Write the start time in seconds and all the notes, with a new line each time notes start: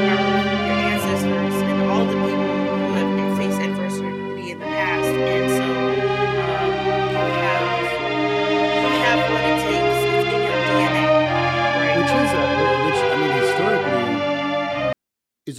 Already playing: F1 G#3 G4 D5 G5
0.58 F4 F5
1.02 G1 G3 D4 C5 D5
2.85 B4
4.62 C2 D#4 G4 D#5
5.04 C4 C5
5.91 G#4 G#5
6.34 F4 G4 D#5 G5
6.75 D#4
7.18 F4 C5 F5
7.60 A#4
8.02 C2 D#4 G#4 D#5 F5
8.85 C5
9.26 D#4 A#4 D#5
9.67 F4 G#4 F5
10.48 D#4 C5 D#5 F5
10.88 D#5 G5
11.27 F1 F4 D5 F5 G#5
11.68 D4 D5
12.09 C5
12.52 G#4 G#5
12.94 G1 G4 B4 F5 G5
13.82 D4 D5 F5
14.75 C2 C4 C5 D#5